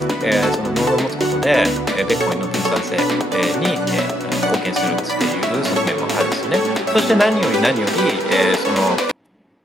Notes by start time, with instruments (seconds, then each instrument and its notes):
Already playing: analog synth pad D2 D3 B3 E4 F#4, riser
0.09 synth pluck D4 B4, synth arpeggio sound D4, supersaw synth B5, kick, snare, closed hi-hat
0.21 synth arpeggio sound F#4, closed hi-hat
0.32 synth arpeggio sound B3, open hi-hat
0.43 synth arpeggio sound D4, synth pluck F#4 A4, supersaw synth A5, snare
0.54 synth arpeggio sound F#4, kick, closed hi-hat
0.65 synth arpeggio sound B3, closed hi-hat
0.76 synth arpeggio sound D4, snare, open hi-hat
0.87 synth pluck F#4 A4, synth arpeggio sound F#4, supersaw synth A5, closed hi-hat
0.98 synth arpeggio sound B3, kick, snare, closed hi-hat
1.10 synth arpeggio sound D4, closed hi-hat
1.21 synth pluck D4 F#4, synth arpeggio sound F#4, supersaw synth F#5, open hi-hat
1.32 synth arpeggio sound B3, closed hi-hat
1.43 synth arpeggio sound D4, kick, closed hi-hat
1.54 synth pluck D4 B4, synth arpeggio sound F#4, supersaw synth B5, closed hi-hat
1.65 synth arpeggio sound B3, snare, open hi-hat
1.76 synth arpeggio sound D4, closed hi-hat
1.87 analog synth pad B2 F#3 C#4 D4 A4, synth arpeggio sound F#4, synth pluck B4 D5, supersaw synth D6, kick, snare, closed hi-hat
1.98 synth arpeggio sound B3, closed hi-hat
2.10 synth arpeggio sound D4, open hi-hat
2.21 synth arpeggio sound F#4, synth pluck A4 C#5, supersaw synth C#6
2.32 synth arpeggio sound B3, kick, closed hi-hat
2.43 synth arpeggio sound D4, closed hi-hat
2.54 synth arpeggio sound F#4, snare, open hi-hat
2.65 synth arpeggio sound B3, synth pluck A4 C#5, supersaw synth C#6, closed hi-hat
2.76 synth arpeggio sound D4, kick, snare, closed hi-hat
2.87 synth arpeggio sound F#4, closed hi-hat
2.98 synth arpeggio sound B3, synth pluck D4 B4, supersaw synth B5, open hi-hat
3.10 synth arpeggio sound D4, snare, closed hi-hat
3.21 synth arpeggio sound F#4, kick, closed hi-hat
3.32 synth arpeggio sound B3, synth pluck B4 D5, supersaw synth D6, closed hi-hat
3.43 synth arpeggio sound D4, snare, open hi-hat
3.54 synth arpeggio sound F#4, closed hi-hat
3.65 synth arpeggio sound B3, analog synth pad B4, synth pluck D5 F#5, supersaw synth F#6, kick, snare, closed hi-hat
3.76 synth arpeggio sound D4, closed hi-hat
3.87 synth arpeggio sound F#4, open hi-hat
3.98 synth arpeggio sound B3, synth pluck C#5 E5, supersaw synth E6, snare
4.09 synth arpeggio sound D4, kick, closed hi-hat
4.21 synth arpeggio sound F#4, closed hi-hat
4.32 synth arpeggio sound B3, snare, open hi-hat
4.43 synth arpeggio sound D4, synth pluck D5 F#5, supersaw synth F#6, closed hi-hat
4.54 synth arpeggio sound F#4, kick, snare, closed hi-hat
4.65 synth arpeggio sound B3, closed hi-hat
4.76 synth pluck D5 F#5, synth arpeggio sound D5, supersaw synth F#6, open hi-hat
4.87 synth arpeggio sound B3, closed hi-hat
4.98 synth arpeggio sound B4, kick, closed hi-hat
5.09 synth pluck D5 B5, synth arpeggio sound D5, supersaw synth B6, closed hi-hat
5.21 synth arpeggio sound B3, snare, open hi-hat
5.32 synth arpeggio sound F#4, closed hi-hat
5.43 analog synth pad A2 G3 B3 A4, synth arpeggio sound E4, synth pluck C#5 E5, supersaw synth E6, kick, snare, closed hi-hat
5.54 synth arpeggio sound G4, closed hi-hat
5.65 synth arpeggio sound C#4, snare, open hi-hat
5.76 synth arpeggio sound E4, synth pluck A4 C#5, supersaw synth C#6
5.87 synth arpeggio sound G4, kick, snare, closed hi-hat
5.98 synth arpeggio sound C#4, closed hi-hat
6.09 synth arpeggio sound E4, snare, open hi-hat
6.20 synth arpeggio sound G4, synth pluck A4 C#5, supersaw synth C#6, closed hi-hat
6.32 synth arpeggio sound C#4, kick, snare, closed hi-hat
6.43 synth arpeggio sound E4, closed hi-hat
6.54 synth arpeggio sound G4, synth pluck A4 C#5, supersaw synth C#6, snare, open hi-hat
6.65 synth arpeggio sound C#4, closed hi-hat
6.76 synth arpeggio sound E4, kick, snare, closed hi-hat
6.87 synth arpeggio sound G4, synth pluck C#5 E5, supersaw synth E6, closed hi-hat
6.98 synth arpeggio sound C#4, snare, open hi-hat
7.10 synth arpeggio sound E4, closed hi-hat
7.21 synth arpeggio sound G4, synth pluck A4 C#5, analog synth pad B4, supersaw synth C#6, kick, snare, closed hi-hat
7.32 synth arpeggio sound C#4, closed hi-hat
7.43 synth arpeggio sound E4, snare, open hi-hat
7.54 synth pluck G4 B4, synth arpeggio sound G4, supersaw synth B5
7.65 synth arpeggio sound C#4, kick, snare, closed hi-hat
7.76 synth arpeggio sound E4, closed hi-hat
7.87 synth arpeggio sound G4, snare, open hi-hat
7.98 synth arpeggio sound C#4, synth pluck G4 B4, supersaw synth B5, closed hi-hat
8.09 synth arpeggio sound E4, kick, snare, closed hi-hat
8.21 synth arpeggio sound G4, closed hi-hat
8.32 synth pluck C#4 A4, synth arpeggio sound C#4, supersaw synth A5, snare, open hi-hat
8.43 synth arpeggio sound E4, closed hi-hat
8.54 synth arpeggio sound G4, kick, snare, closed hi-hat
8.65 synth arpeggio sound C#4, synth pluck A4 C#5, supersaw synth C#6, closed hi-hat
8.76 synth arpeggio sound E4, snare, open hi-hat
8.87 synth arpeggio sound G4, closed hi-hat
8.98 analog synth pad G2 G3 D4 A4, synth arpeggio sound B3, synth pluck B4 D5, supersaw synth D6, kick, snare, closed hi-hat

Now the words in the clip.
えーそのノードを持つことで、えーベッコインの分散性、えーに、えーあの貢献するっていう側面もあるんですよね。そして何より何より、えーその